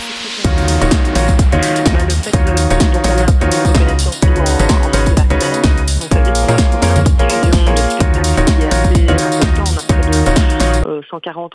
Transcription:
Already playing: A#3 F4 G#4 A#4 C#5, riser
0.44 D#2 D#3 D#4 F4 F#4 C#5, kick, closed hi-hat, tambourine, downlifter, high conga
0.58 closed hi-hat, high conga
0.68 open hi-hat, tambourine
0.81 D#1 D#3 D#4 F4 F#4 C#5, closed hi-hat, tambourine
0.91 kick, snare, closed hi-hat, tambourine
1.05 closed hi-hat
1.15 A#1 D#3 D#4 F4 F#4 C#5, open hi-hat, tambourine
1.28 kick, closed hi-hat, tambourine
1.39 kick, closed hi-hat, tambourine
1.52 D#2 D#3 D#4 F4 F#4 C#5, closed hi-hat, high conga
1.63 open hi-hat, tambourine
1.76 closed hi-hat, tambourine
1.86 D#2 D#3 D#4 F4 F#4 D#5, kick, snare, closed hi-hat, tambourine
2.00 closed hi-hat
2.10 open hi-hat, tambourine
2.23 closed hi-hat, tambourine
2.33 D#2 D#3 D#4 F4 F#4 C#5, kick, closed hi-hat
2.47 closed hi-hat
2.57 open hi-hat, tambourine
2.70 D#1 D#3 D#4 F4 F#4 C#5, closed hi-hat, tambourine
2.80 kick, snare, closed hi-hat, tambourine
2.94 closed hi-hat
3.04 A#1 D#3 D#4 F4 F#4 C#5, snare, open hi-hat, tambourine
3.18 closed hi-hat, tambourine
3.28 kick, closed hi-hat, tambourine
3.41 D#2 D#3 D#4 F4 F#4 C#5, closed hi-hat
3.51 open hi-hat, tambourine
3.65 kick, closed hi-hat, tambourine
3.75 C#2 C#3 D#4 F4 F#4 D#5, kick, snare, closed hi-hat, tambourine
3.89 closed hi-hat
3.99 open hi-hat, tambourine
4.12 closed hi-hat, tambourine
4.22 C#2 C#3 D#4 F#4 B4 C#5, kick, closed hi-hat, tambourine, high conga
4.36 closed hi-hat, high conga
4.46 open hi-hat, tambourine
4.59 G#1 C#3 D#4 F#4 B4 C#5, closed hi-hat, tambourine
4.69 kick, snare, closed hi-hat, tambourine
4.83 closed hi-hat
4.93 G#1 C#3 D#4 F#4 B4 C#5, open hi-hat, tambourine
5.06 kick, closed hi-hat, tambourine
5.17 kick, closed hi-hat, tambourine
5.30 C#2 C#3 D#4 F#4 B4 C#5, closed hi-hat, high conga
5.41 open hi-hat, tambourine
5.54 closed hi-hat, tambourine
5.64 C#2 C#3 D#4 F#4 B4 D#5, kick, snare, closed hi-hat, tambourine
5.78 closed hi-hat
5.88 open hi-hat, tambourine
6.01 closed hi-hat, tambourine
6.11 A#1 A#3 F4 G#4 A#4 C#5, kick, closed hi-hat, tambourine, high conga
6.25 closed hi-hat
6.35 open hi-hat, tambourine
6.48 A#2 A#3 F4 G#4 A#4 C#5, closed hi-hat, tambourine
6.58 kick, snare, closed hi-hat, tambourine
6.72 closed hi-hat
6.82 F2 A#3 F4 G#4 A#4 C#5, snare, open hi-hat, tambourine
6.96 closed hi-hat, tambourine, high conga
7.06 kick, closed hi-hat, tambourine
7.19 A#1 A#3 F4 G#4 A#4 C#5, closed hi-hat
7.29 A#3 F4 G#4 A#4 C#5, open hi-hat, tambourine
7.43 kick, closed hi-hat, tambourine
7.53 A#1, kick, snare, closed hi-hat, tambourine
7.66 A#3 F4 G#4 A#4 C#5, closed hi-hat
7.77 open hi-hat, tambourine
7.90 closed hi-hat, tambourine
8.00 D#2 D#3 D#4 F4 F#4 C#5, kick, closed hi-hat, tambourine, high conga
8.14 closed hi-hat, high conga
8.24 open hi-hat, tambourine
8.37 D#1 D#3 D#4 F4 F#4 C#5, closed hi-hat, tambourine
8.47 kick, snare, closed hi-hat, tambourine
8.61 closed hi-hat
8.71 A#1 D#3 D#4 F4 F#4 C#5, open hi-hat, tambourine
8.84 kick, closed hi-hat, tambourine
8.95 kick, closed hi-hat, tambourine
9.08 D#2 D#3 D#4 F4 F#4 C#5, closed hi-hat, high conga
9.18 open hi-hat, tambourine
9.32 closed hi-hat, tambourine
9.42 D#2 D#4 F4 F#4 D#5, kick, snare, closed hi-hat
9.55 closed hi-hat
9.66 open hi-hat, tambourine
9.79 closed hi-hat, tambourine
9.89 D#2 D#3 D#4 F4 F#4 C#5, kick, closed hi-hat, tambourine
10.03 closed hi-hat
10.12 open hi-hat, tambourine
10.26 D#1 D#3 D#4 F4 F#4 C#5, closed hi-hat, tambourine
10.36 kick, snare, closed hi-hat, tambourine
10.50 closed hi-hat
10.60 A#1 D#3 D#4 F4 F#4 C#5, snare, open hi-hat, tambourine
10.74 closed hi-hat, tambourine

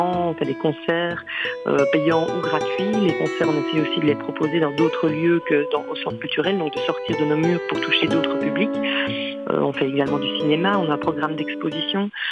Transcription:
Already playing: E4
0.13 E2
0.44 E4
1.11 E2
1.45 B4
1.78 C#5
2.09 A2 B4
2.28 G4
2.43 B4
2.61 G4
2.78 F#4
2.93 G4
3.09 A2 F#4
3.26 E4
3.43 E4
3.77 C#4
4.08 A2
4.43 A4
4.78 B4
5.08 A2
5.77 C#4
6.10 A2
6.44 G4
6.77 B4
7.08 A2
7.13 A4
7.43 G4
7.75 E4
8.07 A2 C#4
8.41 A3
8.74 A3
9.07 A2
9.74 C#4
10.06 E2 G#3 D4 B4
10.40 B4
10.73 D4
11.03 E2
11.38 B4
11.71 D4

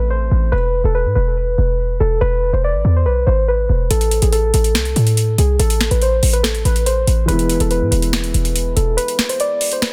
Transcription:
Already playing: A1
0.10 C5
0.31 A1
0.52 E1 B4
0.84 E1 A4
0.95 B4
1.05 G#2
1.15 E1 B4
1.58 E1
2.00 E1 A4
2.21 E1 B4
2.53 E1 C5
2.64 D5
2.74 G#1
2.85 E2
2.96 C5
3.06 B1 B4
3.27 G#1 C5
3.48 B4
3.69 E1
3.90 A1 A4, closed hi-hat
4.01 closed hi-hat
4.11 closed hi-hat
4.22 A1 G#4, closed hi-hat
4.33 A4, closed hi-hat
4.54 A1 A4, closed hi-hat
4.64 closed hi-hat
4.75 C2, finger snap, snare, closed hi-hat
4.85 closed hi-hat
4.96 A2, closed hi-hat
5.07 closed hi-hat
5.17 closed hi-hat
5.38 C2 G#4, closed hi-hat
5.59 A1 A4, closed hi-hat
5.70 closed hi-hat
5.81 finger snap, snare, closed hi-hat
5.91 A1 B4, closed hi-hat
6.02 C5, closed hi-hat
6.23 A1, open hi-hat
6.33 B4, closed hi-hat
6.43 A4, finger snap, snare, closed hi-hat
6.55 closed hi-hat
6.65 A1 B4, closed hi-hat
6.76 closed hi-hat
6.86 C5, closed hi-hat
7.07 A1, closed hi-hat
7.26 E1 E3 G#3 B3 B4, closed hi-hat
7.32 E4
7.39 closed hi-hat
7.50 closed hi-hat
7.60 E1 A4, closed hi-hat
7.71 B4, closed hi-hat
7.81 G#2
7.91 E1 B4, closed hi-hat
8.02 closed hi-hat
8.13 finger snap, snare, closed hi-hat
8.24 closed hi-hat
8.34 E1, closed hi-hat
8.45 closed hi-hat
8.56 closed hi-hat
8.76 E1 A4, closed hi-hat
8.97 B4, closed hi-hat
9.08 closed hi-hat
9.19 finger snap, snare, closed hi-hat
9.29 C5, closed hi-hat
9.40 D5, closed hi-hat
9.61 open hi-hat
9.72 C5, closed hi-hat
9.82 B4, finger snap, snare, closed hi-hat

